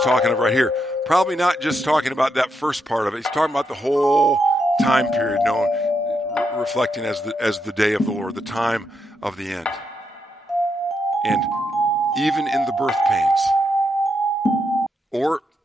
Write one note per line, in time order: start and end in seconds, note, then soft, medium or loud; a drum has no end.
0.00 0.18 F5 soft
0.00 0.15 G5 soft
0.00 0.11 G#5 soft
0.09 1.28 C5 medium
0.09 0.22 D5 soft
0.09 taiko rim soft
1.71 taiko high soft
3.25 taiko rim soft
3.96 4.02 C6 medium
4.03 4.34 G#5 medium
4.37 4.59 G5 medium
4.37 4.41 G#5 medium
4.60 4.97 F5 medium
4.80 taiko high soft
4.99 5.36 D5 medium
5.37 5.56 F5 medium
5.55 6.25 D5 medium
6.30 6.37 F5 soft
6.35 7.54 D5 medium
6.35 taiko rim soft
8.00 taiko high soft
9.66 taiko rim medium
10.49 10.87 F5 medium
10.91 11.09 G5 medium
11.13 11.49 G#5 medium
11.30 taiko high soft
11.52 11.70 C6 medium
11.73 12.09 G#5 medium
12.13 12.48 G5 medium
12.52 12.87 F5 medium
12.89 12.96 G5 medium
12.89 taiko rim medium
12.95 13.02 G#5 medium
13.03 14.03 G5 medium
14.06 14.42 G#5 medium
14.45 14.87 G5 medium
14.45 taiko high soft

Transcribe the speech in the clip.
talking of right here, probably not just talking about that first part of it. He's talking about the whole time period, no, re- reflecting as the as the day of the Lord, the time of the end. And even in the birth pains. Or